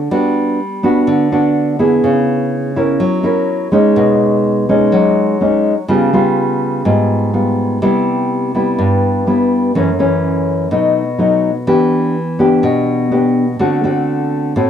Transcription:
nylon-string guitar
0.11 G3 B3 D4 F#4
0.83 B3 D4 F#4
1.07 D3
1.32 B3 D4 F#4
1.79 B3 E4 G#4
2.04 C#3
2.76 C#4 E4 A#4
3.00 F#3
3.23 C#4 E4 A#4
3.72 G#3 C#4 D#4
3.96 B2
4.69 G#3 C#4 D#4
4.92 F#3
5.41 G#3 C#4 D#4
5.88 C#3 G3 B3 F4
6.13 G3 B3 F4
6.85 G#2 G3 B3 F4
7.33 G3 B3 F4
7.82 C3 G3 B3 E4
8.55 G3 B3 E4
8.79 G2
9.27 G3 B3 E4
9.75 F#2 E3 A3 C#4
9.99 E3 A3 C#4
10.71 B2 F#3 A3 D#4
11.18 F#3 A3 D#4
11.67 E3 B3 D4 G4
12.39 B3 D4 G4
12.63 B2
13.11 B3 D4 G4
13.59 D3 A3 C4 F#4
13.84 A3 C4 F#4
14.56 A2 A3 C4 F#4

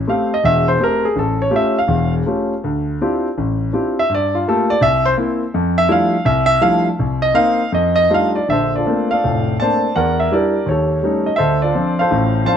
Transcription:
grand piano
0.07 A3 C4 G4 F5
0.34 D#5
0.44 E1 E2 E5
0.68 C5
0.80 A3 C4 G4 A#4
1.05 G#4
1.16 A1 A4
1.42 C#5
1.51 A3 C#4 F4 G4
1.56 E5
1.79 F5
1.87 E1 E2
2.26 A3 C#4 F4 G4
2.64 D2
3.01 C4 D4 E4 F4 G4
3.38 A1
3.73 C4 D4 E4 F4 G4
3.99 E5
4.09 G2
4.14 D5
4.35 F4
4.48 A3 A#3 F4 G4 A4
4.70 D5
4.81 C2 E5
5.05 C5
5.17 A#3 C4 E4
5.54 F2
5.78 E5
5.88 F3 G3 A3 D4 E4 F5
6.25 C2 E5
6.46 E5
6.61 F3 G3 A3 D4 E4 F5
6.99 C2
7.22 D#5
7.34 A#3 C4 D#4 F5
7.72 F2 D#5
7.96 D#5
8.10 G3 A3 D4 D#4 F4
8.14 F5
8.35 D5
8.48 A#1 D3 A4 E5
8.52 C5
8.76 F4 A4 D5
8.86 A3 A#3 C4 D4
9.11 A4 D5 F5
9.24 F1 A2
9.60 A3 A#3 C4 D4 C5 D5 A5
9.96 E2 A#4 D5 F#5
10.20 E5
10.32 G3 D4 E4 G4 A#4 D5
10.66 D#2 C#5
10.70 G4 A4
11.03 G3 A3 C#4 D#4
11.26 D#5
11.36 D2 A4 C5 E5
11.40 D3
11.62 F4 A4 D5
11.75 F3 C4 D4
11.99 A4 C5 F5
12.11 A1 A2
12.45 F3 C4 D4 C5 F5 A5

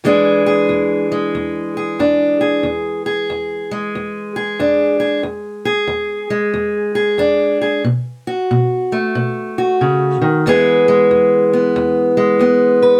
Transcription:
steel-string acoustic guitar
0.04 E2 E3 G#3 D4 G#4
0.46 G#4
0.69 E2
1.12 G#3
1.35 E2
1.77 G#4
1.99 E2 D4
2.41 G#4
2.63 E2
3.06 G#4
3.30 E2
3.71 G#3
3.95 E2
4.36 G#4
4.59 E2 D4
5.00 G#4
5.23 E2
5.65 G#4
5.87 E2
6.30 G#3
6.54 E2
6.95 G#4
7.18 E2 D4
7.61 G#4
7.84 B2
8.27 F#4
8.51 B2
8.92 A3
9.15 B2
9.58 F#4
9.81 C#3
10.21 D#3
10.46 E2 E3 G#3 B3 G#4
10.88 G#3
11.11 E2
11.53 B3
11.76 E2
12.17 G#3
12.39 E2 B3
12.82 B4

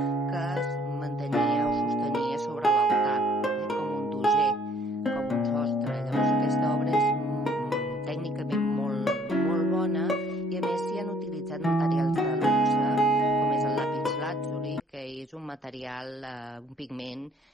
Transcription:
hollow-body jazz guitar
Already playing: C#3 C#4 F4 B4 D#5
0.56 B4
1.32 A#2 A#3 D4 F4 G#4
2.15 A#4
2.65 G#4
2.90 G#2 G#3 C4 F#4
3.44 C5
3.70 A#4
4.24 G#4
5.06 C4
5.30 A#2
5.86 C3
6.12 C#3 G#3 B3 D#4 G#4
6.93 G#4
7.46 A#4
7.72 B4
8.52 G#3
9.07 C#5
9.30 F#3 C#4 E4
10.10 C#5
10.63 A#4
11.64 E3
12.16 D#3 F#4
12.41 C#3 G#3 B3 D#4 G#4
12.97 G#4
13.19 D#4
13.78 A#4
14.05 B4

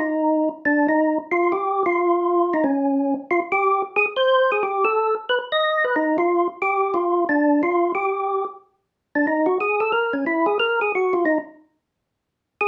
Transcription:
tonewheel organ
0.00 D#4
0.65 D4
0.89 D#4
1.32 F4
1.52 G4
1.86 F4
2.54 D#4
2.64 C#4
3.31 F4
3.52 G4
3.96 G#4
4.16 C5
4.52 G#4
4.63 G4
4.85 A4
5.29 B4
5.52 D#5
5.84 B4
5.96 D#4
6.18 F4
6.62 G4
6.94 F4
7.29 D4
7.63 F4
7.95 G4
9.15 D4
9.27 D#4
9.46 F#4
9.61 G#4
9.80 A4
9.92 A#4
10.13 C#4
10.26 E4
10.46 G#4
10.60 A#4
10.81 G#4
10.95 F#4
11.13 F4
11.25 D#4
12.61 G#4

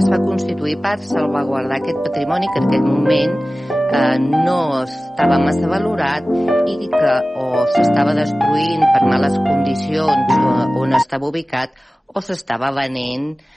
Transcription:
grand piano
Already playing: G2 F5
0.00 G3 B3
0.06 F4
1.10 B3 D4 G4
1.64 G4
1.81 B4
1.96 D5
2.13 F5
2.31 G5
2.47 B5
2.57 C3
2.61 G3 A#3
2.68 D#4
3.05 C5
3.70 D5
3.91 A#3 C4 D#4 D5
4.33 G5
5.19 F2 F3 A3 D#4 F5
6.26 A3 C4 F4
6.48 D5
6.93 D#5
7.54 D5
7.75 A#2 F3 G#3 D4 F5
8.41 G#5
8.82 G5
9.02 G2 G3 B3 F4
9.46 F5
10.08 G#5
10.28 C3 G3 A#3 A#5
10.32 D#4
10.94 A#5

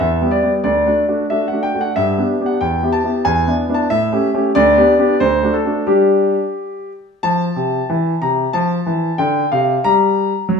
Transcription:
grand piano
0.00 E2 E5
0.21 G3 B3 G4
0.31 D5
0.43 G3 B3 G4
0.64 D2 D5
0.86 A3 D4 F#4
1.08 A3 D4 F#4
1.30 A3 D4 F#4 E5
1.48 F#5
1.52 A3 D4 F#4
1.63 G5
1.74 A3 D4 F#4
1.81 F#5
1.96 G2 E5
2.18 B3 D4 G4
2.40 B3 D4 G4
2.46 F#5
2.61 E2 G5
2.83 B3 E4 G4
2.92 A5
3.04 B3 E4 G4
3.25 E2 G#5
3.47 B3 D4 E4
3.69 B3 D4 E4
3.74 A5
3.90 A2 E5
4.12 A3 C#4 G4
4.34 A3 C#4 G4
4.55 D2 D5
4.77 B3 D4 G4
4.99 B3 D4 G4
5.20 D2 C5
5.43 A3 D4 F#4
5.54 A4
5.65 A3 D4 F#4
5.87 G3 D4 G4
7.23 F3 A5
7.56 C3
7.90 E3
8.22 C3 A#5
8.53 F3 A5
8.86 E3
9.18 D3 G5
9.52 C3 F5
9.84 G3 A#5
10.49 F#3

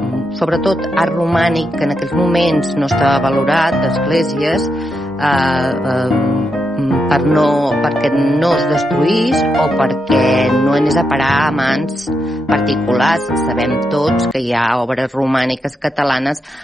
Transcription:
grand piano
0.13 G#3 C4 D#4 D#5
0.52 D#2 D#3 A#4
0.79 C5
0.92 G3 A#3 D#4 C#5
1.32 A#1 A#2 F5
1.73 G3 C#4 D#4 D#5
1.96 C5
2.11 D#2 D#3 A#4
2.40 C#5
2.52 G3 C#4 F4 D#5
2.90 A#1 A#2 F5
3.15 D#5
3.32 G3 C#4 D#4 C#5
3.56 D#5
3.72 C2 C3 D#5
3.96 C5
4.12 G#3 C4 D#4 A#4
4.37 G#4
4.52 D#2 D#3 A#4
4.91 G2 G3
5.32 F2 F3
5.56 A#4 D#5
5.72 G2 G3
6.10 G#1 G#2 C#5 F5
6.52 G#3 C4 D#4 C5 D#5
6.90 F2 F3 F4 A#4
7.18 G4 B4
7.30 G#3 C4 F4 G#4 C5
7.70 A#2 D4 A#4 D5
7.96 A#4 D5
8.11 C3 D#4
8.50 D3 F4 C5 D#5
8.75 D5 F5
8.91 F3 G#4
9.31 D#2 D#3 D#5 G5
9.54 C#5 F5
9.70 G3 A#3 C#4 A#4 D#5
10.09 G#1 G#2 D#4 A#4
10.34 G#4 C5
10.48 G#3 C4 G#4 C5
10.73 F4 G#4
10.88 D#2 D#3 G4 A#4
11.28 A#1 A#2
11.68 G3 A#3 D#4
12.07 D#2 D#3
12.48 G#1 G#2 C5 F5
12.87 G#3 C4 D#4 C5 D#5
13.13 G#4 C5
13.28 D#2 D#3 G4 A#4
13.57 G#4 C5
13.69 G3 A#3 D#4 A#4 C#5
14.07 A#1 A#2 C#5 F5

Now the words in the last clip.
sobretot art romànic, que en aquells moments no estava valorat, d'esglésies, eh, eh, per no, perquè no es destruís o perquè no anés a parar a mans particulars. Sabem tots que hi ha obres romàniques catalanes